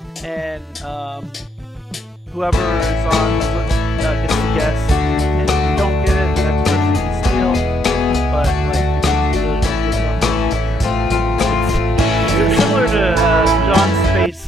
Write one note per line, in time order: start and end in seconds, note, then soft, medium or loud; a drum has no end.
0.16 closed hi-hat soft
0.75 closed hi-hat soft
1.34 closed hi-hat medium
1.94 closed hi-hat medium
2.52 2.81 A1 medium
2.52 2.82 A2 medium
2.52 2.82 E3 medium
2.52 2.81 A3 medium
2.52 2.80 C#4 medium
2.52 2.79 E4 medium
2.52 kick loud
2.52 closed hi-hat medium
2.80 3.11 A1 medium
2.80 3.11 A3 soft
2.80 3.11 C#4 soft
2.80 3.11 E4 soft
2.80 closed hi-hat medium
3.11 3.40 A1 medium
3.11 3.41 A2 medium
3.11 3.41 E3 medium
3.11 3.41 A3 medium
3.11 3.40 C#4 medium
3.11 3.39 E4 medium
3.11 cross-stick loud
3.11 closed hi-hat medium
3.40 3.70 A1 medium
3.40 3.68 A3 soft
3.40 3.68 C#4 medium
3.40 3.69 E4 medium
3.40 closed hi-hat medium
3.67 3.99 A1 medium
3.67 3.99 E3 medium
3.67 4.00 A3 medium
3.67 3.98 C#4 medium
3.67 3.97 E4 medium
3.67 kick medium
3.67 closed hi-hat medium
3.98 4.29 A1 medium
3.98 4.28 A3 soft
3.98 4.28 C#4 soft
3.98 4.29 E4 medium
3.98 closed hi-hat medium
4.29 4.58 A1 medium
4.29 4.59 A2 medium
4.29 4.59 E3 medium
4.29 4.59 A3 medium
4.29 4.59 C#4 medium
4.29 4.57 E4 medium
4.29 cross-stick loud
4.29 closed hi-hat medium
4.58 4.88 A1 medium
4.58 4.89 A3 soft
4.58 4.89 C#4 soft
4.58 4.89 E4 medium
4.58 closed hi-hat medium
4.89 5.16 D2 medium
4.89 5.19 D3 medium
4.89 5.19 A3 medium
4.89 5.18 D4 medium
4.89 5.16 F#4 medium
4.89 kick medium
4.89 closed hi-hat medium
5.17 5.46 D2 medium
5.17 5.47 D4 soft
5.17 5.47 F#4 soft
5.17 closed hi-hat medium
5.21 5.47 A3 soft
5.47 5.76 D2 medium
5.47 5.78 D3 medium
5.47 5.78 A3 medium
5.47 5.77 D4 medium
5.47 5.76 F#4 medium
5.47 cross-stick medium
5.47 closed hi-hat medium
5.77 6.06 D2 medium
5.77 6.06 A3 soft
5.77 6.08 D4 soft
5.77 6.07 F#4 soft
5.77 closed hi-hat medium
6.06 6.36 D2 medium
6.06 6.37 D3 medium
6.06 6.37 A3 medium
6.06 6.36 D4 medium
6.06 6.36 F#4 medium
6.06 kick medium
6.06 closed hi-hat medium
6.36 6.65 D2 medium
6.36 6.65 A3 soft
6.36 6.66 D4 soft
6.36 6.67 F#4 medium
6.36 closed hi-hat medium
6.65 6.95 F#2 medium
6.65 6.96 D3 medium
6.65 6.96 A3 medium
6.65 6.95 D4 medium
6.65 6.94 F#4 medium
6.65 cross-stick loud
6.65 closed hi-hat medium
6.94 7.24 E1 medium
6.94 7.22 E3 soft
6.94 7.23 G#3 soft
6.94 7.23 B3 soft
6.94 7.24 G#4 soft
6.94 closed hi-hat medium
7.23 7.54 E1 medium
7.23 7.54 E2 medium
7.23 7.54 B2 medium
7.23 7.54 E3 medium
7.23 7.54 G#3 medium
7.23 7.54 B3 medium
7.23 7.53 G#4 medium
7.23 kick medium
7.23 closed hi-hat medium
7.54 7.83 E1 medium
7.54 7.84 E3 soft
7.54 7.84 G#3 soft
7.54 7.84 B3 soft
7.54 7.84 G#4 soft
7.54 closed hi-hat medium
7.84 8.13 E1 medium
7.84 8.14 E2 medium
7.84 8.14 B2 medium
7.84 8.15 E3 medium
7.84 8.13 G#3 medium
7.84 8.13 B3 loud
7.84 8.12 G#4 medium
7.84 cross-stick loud
7.84 closed hi-hat medium
8.13 8.43 C#2 medium
8.13 8.44 E3 soft
8.13 8.44 G#3 soft
8.13 8.44 B3 soft
8.13 8.43 G#4 soft
8.13 closed hi-hat medium
8.44 8.73 D2 medium
8.44 8.74 D3 medium
8.44 8.75 A3 medium
8.44 8.75 D4 medium
8.44 8.74 F#4 medium
8.44 kick medium
8.44 closed hi-hat medium
8.73 9.02 D2 medium
8.73 9.04 D4 soft
8.73 9.04 F#4 soft
8.73 closed hi-hat medium
8.78 9.05 A3 soft
9.03 9.31 D2 medium
9.03 9.34 D3 medium
9.03 9.34 A3 medium
9.03 9.34 D4 medium
9.03 cross-stick loud
9.03 closed hi-hat medium
9.07 9.32 F#4 medium
9.33 9.62 G#1 medium
9.33 9.63 A3 soft
9.33 9.63 D4 soft
9.33 9.62 F#4 medium
9.33 closed hi-hat medium
9.62 9.91 A1 medium
9.62 9.92 A2 medium
9.62 9.92 E3 medium
9.62 9.93 A3 medium
9.62 9.93 C#4 medium
9.62 9.91 E4 medium
9.62 kick medium
9.62 closed hi-hat medium
9.92 10.21 A1 medium
9.92 10.22 C#4 soft
9.92 10.22 E4 soft
9.92 closed hi-hat medium
9.96 10.21 A3 soft
10.21 10.49 A1 medium
10.21 10.51 A2 medium
10.21 10.51 E3 medium
10.21 10.51 A3 medium
10.21 10.51 C#4 medium
10.21 10.51 E4 medium
10.21 cross-stick loud
10.21 closed hi-hat medium
10.51 10.79 A1 medium
10.51 10.81 E4 medium
10.51 closed hi-hat medium
10.55 10.82 A3 soft
10.55 10.82 C#4 soft
10.80 11.09 A1 medium
10.80 11.10 F3 medium
10.80 11.11 A3 medium
10.80 11.11 C4 medium
10.80 11.10 F4 medium
10.80 kick medium
10.80 closed hi-hat medium
11.10 11.38 A1 medium
11.10 11.39 C4 soft
11.10 11.39 F4 medium
11.10 closed hi-hat medium
11.14 11.39 A3 soft
11.38 11.96 A1 medium
11.38 11.68 A2 medium
11.38 11.68 F3 medium
11.38 11.69 A3 medium
11.38 11.69 C4 medium
11.38 11.68 F4 medium
11.38 cross-stick medium
11.38 closed hi-hat medium
11.69 11.99 C4 soft
11.69 11.98 F4 medium
11.69 kick medium
11.69 closed hi-hat medium
11.73 11.97 A3 soft
11.98 12.22 A1 medium
11.98 12.27 A2 medium
11.98 12.28 E3 medium
11.98 12.28 A3 medium
11.98 14.26 C#4 medium
11.98 12.28 C#4 medium
11.98 14.26 E4 medium
11.98 12.27 E4 medium
11.98 14.26 A4 medium
11.98 kick loud
11.98 crash medium
12.27 12.51 F#1 medium
12.27 13.74 E3 medium
12.27 12.56 A3 soft
12.27 12.57 C#4 soft
12.27 12.57 E4 medium
12.27 closed hi-hat medium
12.56 12.86 A2 medium
12.56 12.80 A2 medium
12.56 12.86 E3 medium
12.56 12.87 A3 medium
12.56 12.86 C#4 medium
12.56 12.84 E4 medium
12.56 snare loud
12.56 closed hi-hat medium
12.86 13.10 A1 medium
12.86 13.15 A3 soft
12.86 13.16 C#4 soft
12.86 13.15 E4 medium
12.86 closed hi-hat medium
13.15 13.39 A1 medium
13.15 13.45 E3 medium
13.15 13.46 A3 medium
13.15 13.46 C#4 medium
13.15 13.45 E4 medium
13.15 closed hi-hat medium
13.45 13.68 A1 medium
13.45 13.74 C#4 soft
13.45 13.74 E4 medium
13.45 closed hi-hat medium
13.49 13.74 A3 soft
13.74 14.21 F#2 medium
13.74 14.04 A2 medium
13.74 14.04 E3 medium
13.74 14.04 A3 medium
13.74 14.04 C#4 medium
13.74 14.02 E4 medium
13.74 snare loud
13.74 closed hi-hat medium
14.04 14.26 A3 soft
14.04 14.26 C#4 medium
14.04 14.26 E4 medium
14.04 kick medium
14.04 closed hi-hat medium